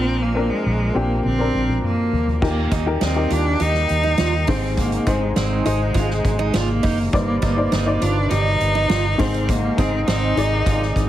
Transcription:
Already playing: fingered electric bass A#1, upright piano A#2 F3 C4 D4 A#4, cello C4
0.22 cello A#3
0.35 upright piano C4 D4 A#4
0.50 cello G#3
0.66 fingered electric bass A#1
0.94 fingered electric bass A#1, cello A#3, upright piano C4 D4 G4
1.24 fingered electric bass A#1, cello C4, high tom
1.39 upright piano C4 D4 A#4
1.54 fingered electric bass A#1, mid tom
1.69 mid tom
1.84 cello A#3, mid tom
2.13 floor tom
2.27 floor tom
2.42 fingered electric bass D#2, upright piano A#2 D#4 G4 A#4, analog synth pad D#3 G3 A#3 G4, cello A#3, kick, crash
2.72 fingered electric bass D#2, cello A#3, steel-string acoustic guitar D#4, kick, closed hi-hat
2.85 upright piano D#4 G4 A#4
3.01 fingered electric bass D#2, cello C4, steel-string acoustic guitar D#4, snare, closed hi-hat
3.15 upright piano D#4 G4 A#4
3.31 fingered electric bass D#2, cello D4, steel-string acoustic guitar F4, closed hi-hat
3.60 fingered electric bass D#2, cello D#4, steel-string acoustic guitar G4, closed hi-hat
3.74 snare
3.89 fingered electric bass D#2, closed hi-hat
4.04 steel-string acoustic guitar D#4
4.17 fingered electric bass D#2, steel-string acoustic guitar F4, snare, closed hi-hat
4.47 fingered electric bass G#1, upright piano G#2 D#3 D#4 G#4 C5, analog synth pad C3 G#3 D#4, cello C4, steel-string acoustic guitar D#4, kick, open hi-hat
4.77 cello A#3, kick, closed hi-hat
4.92 closed hi-hat
5.06 fingered electric bass G#1, cello G#3, steel-string acoustic guitar C4, upright piano D#4 G#4 C5, kick, closed hi-hat
5.36 fingered electric bass G#1, cello G#3, steel-string acoustic guitar C4, snare, closed hi-hat
5.65 fingered electric bass G#1, upright piano D#4 G#4 C5, steel-string acoustic guitar D#4, closed hi-hat
5.94 fingered electric bass G#1, steel-string acoustic guitar F4, kick, closed hi-hat
6.10 snare
6.25 fingered electric bass G#1, kick, closed hi-hat
6.39 steel-string acoustic guitar D#4
6.53 fingered electric bass G#1, cello A#3, steel-string acoustic guitar F4, snare, closed hi-hat
6.83 fingered electric bass F#1, steel-string acoustic guitar D#4, kick, open hi-hat
7.13 fingered electric bass G1, upright piano G2 G3 D#4 C5 D5, analog synth pad G3 D5, cello A#3, kick, closed hi-hat
7.42 fingered electric bass G1, cello A#3, steel-string acoustic guitar D#4, kick, closed hi-hat
7.56 upright piano D#4 C5 D5
7.72 fingered electric bass G1, steel-string acoustic guitar D#4, snare, closed hi-hat
7.86 upright piano D#4 C5 D5
8.02 fingered electric bass G1, cello D4, steel-string acoustic guitar F4, closed hi-hat
8.31 fingered electric bass G1, cello D#4, steel-string acoustic guitar G4, closed hi-hat
8.61 fingered electric bass G1, closed hi-hat
8.75 steel-string acoustic guitar D#4
8.89 fingered electric bass G1, steel-string acoustic guitar F4, snare, closed hi-hat
9.17 fingered electric bass G#1, upright piano G#2 D#3 D#4 G#4 C5, analog synth pad G#3 D#4, cello C4, steel-string acoustic guitar D#4, kick, open hi-hat
9.34 closed hi-hat
9.49 cello A#3, kick, closed hi-hat
9.77 fingered electric bass G#1, steel-string acoustic guitar C4, cello C4, upright piano D#4 G#4 D#5, kick, closed hi-hat
10.07 fingered electric bass G#1, steel-string acoustic guitar C4, cello D#4, snare, closed hi-hat
10.36 fingered electric bass G#1, upright piano D#4 G#4 D5, steel-string acoustic guitar D#4, closed hi-hat
10.66 fingered electric bass G#1, steel-string acoustic guitar F4, kick, closed hi-hat
10.82 snare
10.96 fingered electric bass G#1, kick, closed hi-hat

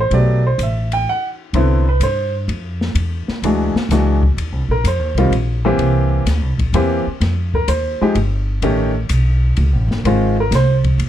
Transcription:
0.00 grand piano C5
0.11 upright bass B1, grand piano F#3 A3 B3 G4 D5, ride
0.47 grand piano C5
0.58 upright bass A1, hi-hat pedal, ride
0.63 grand piano E5
0.92 grand piano G5, ride
1.09 grand piano F#5
1.53 upright bass C2, grand piano D3 B3 C4 E4, ride
1.89 grand piano B4
2.00 upright bass G2, grand piano C5, hi-hat pedal, ride
2.48 upright bass F2, ride
2.81 snare
2.95 upright bass E2, ride
3.28 muted upright bass stroke, snare
3.42 upright bass D2, grand piano E3 G#3 D4 F#4, ride
3.75 muted upright bass stroke, snare
3.89 upright bass C#2, grand piano E3 G#3 D4 F#4, snare, hi-hat pedal, ride
4.23 kick
4.37 upright bass D#2, ride
4.52 upright bass C2
4.69 upright bass A#1, grand piano A#4
4.84 upright bass F2, grand piano C5, hi-hat pedal, ride
4.99 upright bass D#2
5.14 upright bass C2, grand piano D#3 G3, ride
5.18 grand piano C4 F4
5.31 upright bass A#1, ride
5.65 grand piano E3 A#3 C4 G4
5.78 upright bass C2, ride
6.25 upright bass D2, snare, hi-hat pedal, ride
6.41 upright bass C2
6.58 upright bass A#1, kick, ride
6.73 upright bass E2, grand piano E3 A#3 C4 G4, ride
7.07 muted upright bass stroke
7.20 upright bass F2, snare, ride
7.54 grand piano A#4, kick
7.68 upright bass D#2, grand piano C5, hi-hat pedal, ride
8.01 grand piano F3 G#3 D#4 G4, muted upright bass stroke
8.15 upright bass G1, ride
8.62 upright bass A1, grand piano D#3 A3 C#4 G4, ride
9.09 upright bass B1, hi-hat pedal, ride
9.56 upright bass C#2, ride
9.73 upright bass A1
9.88 upright bass G1, snare
10.04 upright bass G#1, grand piano D#3 G#3 C4 F4, ride
10.40 grand piano A#4
10.51 upright bass C2, snare, hi-hat pedal, ride
10.55 grand piano C5
10.84 kick, ride
10.98 upright bass D#2, ride

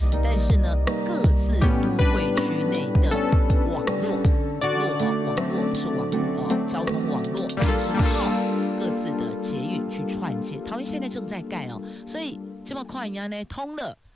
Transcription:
Already playing: 808-style bass C2, nylon-string guitar C3 G3 A#3 D#4, synth keys D#3 A#3 G4 D5 D#5
0.12 nylon-string guitar G3 A#3 D#4, closed hi-hat
0.32 808-style bass A#1
0.50 808-style bass C2, kick, closed hi-hat
0.87 nylon-string guitar G3 A#3 D#4, cross-stick, closed hi-hat
1.24 808-style bass C2, kick, closed hi-hat
1.61 nylon-string guitar A2 C#4, synth keys G3 B3 C#4 G4, kick, closed hi-hat
1.99 nylon-string guitar G3, synth keys D4 B4, kick, closed hi-hat
2.37 nylon-string guitar B3, cross-stick, closed hi-hat
2.75 closed hi-hat
2.95 kick
3.11 nylon-string guitar G3 B3 C#4, synth keys C#4 A4, closed hi-hat
3.32 kick
3.50 kick, closed hi-hat
3.87 nylon-string guitar G3 B3 C#4, cross-stick, closed hi-hat
4.25 nylon-string guitar D3, kick, closed hi-hat
4.61 nylon-string guitar D3 F#4, synth keys F#4 D5, closed hi-hat
5.00 nylon-string guitar A3, closed hi-hat
5.37 synth keys F#3 A3 C4, nylon-string guitar C4, cross-stick, closed hi-hat
5.75 closed hi-hat
6.12 nylon-string guitar A3 C4 F#4, closed hi-hat
6.50 synth keys F#3 A3 C4, closed hi-hat
6.87 nylon-string guitar A3 C4 F#4, cross-stick, closed hi-hat
7.24 closed hi-hat
7.37 closed hi-hat
7.49 closed hi-hat
7.57 synth keys G3 A#3, nylon-string guitar G3
7.62 nylon-string guitar A#3, synth keys D4 F4, kick, snare
7.68 nylon-string guitar F4, synth keys A4
7.73 nylon-string guitar A4
7.94 synth keys G3 A#3, nylon-string guitar G3
7.99 nylon-string guitar A#3, synth keys D4 F4, kick, crash
8.05 nylon-string guitar F4, synth keys A4
8.11 nylon-string guitar A4

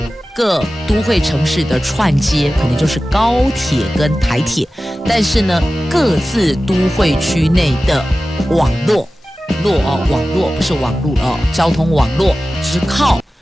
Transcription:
0.06 tonewheel organ C5, muted picked electric bass stroke, muted distorted electric guitar stroke, open hi-hat
0.23 tonewheel organ G5
0.35 open hi-hat
0.50 tonewheel organ D#5
0.61 picked electric bass D#2, distorted electric guitar D#3 A#3 D#4, snare, open hi-hat
0.78 tonewheel organ G5
0.89 picked electric bass F#2, distorted electric guitar F#3 C#4 F#4, tonewheel organ A#4 D#5, kick, open hi-hat
1.17 picked electric bass D#2, distorted electric guitar D#3 A#3 D#4, tonewheel organ D#3 A#3, kick, open hi-hat
1.21 tonewheel organ D#4
1.45 open hi-hat
1.72 picked electric bass C2, distorted electric guitar C3 G3 C4, snare, open hi-hat
2.00 picked electric bass C2, distorted electric guitar C3 G3, open hi-hat
2.26 picked electric bass A#1, distorted electric guitar A#2 F3 A#3, tonewheel organ C#5, kick, open hi-hat
2.31 tonewheel organ D5
2.56 picked electric bass D#2, distorted electric guitar D#3 A#3 D#4, tonewheel organ G3 C4 E4 C5, kick, open hi-hat
2.73 tonewheel organ D5
2.83 picked electric bass C2, distorted electric guitar C3 G3, tonewheel organ C5, snare, open hi-hat
3.01 tonewheel organ A4
3.11 picked electric bass C2, distorted electric guitar C3 G3 C4, tonewheel organ G4, kick, open hi-hat
3.39 picked electric bass C2, distorted electric guitar C3 G3 C4, tonewheel organ C5, kick, open hi-hat
3.67 picked electric bass D#2, distorted electric guitar D#3 A#3 D#4, open hi-hat
3.95 picked electric bass C2, distorted electric guitar C3 G3, snare, open hi-hat
4.23 picked electric bass A#2, distorted electric guitar A#3 F4 A#4, kick, open hi-hat
4.50 muted distorted electric guitar stroke, muted picked electric bass stroke, open hi-hat
4.78 tonewheel organ G3 C4 E4, open hi-hat
5.05 picked electric bass D#2, distorted electric guitar D#3 A#3 D#4, snare, open hi-hat
5.33 picked electric bass F#2, distorted electric guitar F#3 C#4 F#4, kick, open hi-hat
5.61 picked electric bass D#2, distorted electric guitar D#3 A#3 D#4, tonewheel organ D#3 A#3 D#4, kick, open hi-hat
5.90 open hi-hat
6.16 picked electric bass C2, distorted electric guitar C3 G3 C4, snare, open hi-hat
6.44 picked electric bass C2, distorted electric guitar C3 G3, open hi-hat
6.69 picked electric bass A#1, distorted electric guitar A#2 F3 A#3, tonewheel organ C#5
6.73 tonewheel organ D5, snare
6.87 snare
6.99 picked electric bass D#2, distorted electric guitar D#3 A#3 D#4, tonewheel organ G3 C4 E4 C5, kick
7.13 tonewheel organ D5, kick
7.27 picked electric bass C2, distorted electric guitar C3 G3, tonewheel organ C5, snare
7.41 tonewheel organ A4, mid tom
7.54 picked electric bass C2, distorted electric guitar C3 G3 C4, tonewheel organ G4, kick
7.71 floor tom
7.82 picked electric bass C2, distorted electric guitar C3 G3 C4, tonewheel organ C5, kick, open hi-hat
8.10 picked electric bass D#2, distorted electric guitar D#3 A#3 D#4, kick, open hi-hat
8.38 picked electric bass C2, distorted electric guitar C3 G3, tonewheel organ G3 C4 E4, snare, open hi-hat
8.65 picked electric bass A#2, distorted electric guitar A#3 F4 A#4, kick, open hi-hat
8.93 muted distorted electric guitar stroke, muted picked electric bass stroke, open hi-hat
9.22 tonewheel organ G5, open hi-hat
9.37 tonewheel organ D#5
9.49 picked electric bass D#2, distorted electric guitar D#3 A#3 D#4, snare, open hi-hat
9.53 tonewheel organ C5
9.67 tonewheel organ A#4
9.77 picked electric bass F#2, distorted electric guitar F#3 C#4 F#4, tonewheel organ G3 C4 E4 G4, kick, open hi-hat
9.93 tonewheel organ F4
10.05 picked electric bass D#2, distorted electric guitar D#3 A#3 D#4, tonewheel organ D#3, kick, open hi-hat
10.10 tonewheel organ A#3 D#4
10.33 open hi-hat
10.60 picked electric bass C2, distorted electric guitar C3 G3 C4, tonewheel organ G3 C4, snare, open hi-hat
10.65 tonewheel organ E4
10.88 picked electric bass C2, distorted electric guitar C3 G3, open hi-hat
11.16 picked electric bass A#1, distorted electric guitar A#2 F3 A#3, kick, open hi-hat
11.43 picked electric bass D#2, distorted electric guitar D#3 A#3 D#4, kick, open hi-hat
11.71 picked electric bass C2, distorted electric guitar C3 G3, snare, open hi-hat
11.98 picked electric bass C2, distorted electric guitar C3 G3 C4, kick, open hi-hat
12.27 picked electric bass C2, distorted electric guitar C3 G3 C4, kick, open hi-hat
12.54 picked electric bass D#2, distorted electric guitar D#3 A#3 D#4, open hi-hat
12.82 picked electric bass C2, distorted electric guitar C3 G3, tonewheel organ G3 C4 E4, snare, open hi-hat
13.09 picked electric bass A#2, distorted electric guitar A#3 F4 A#4, kick, open hi-hat

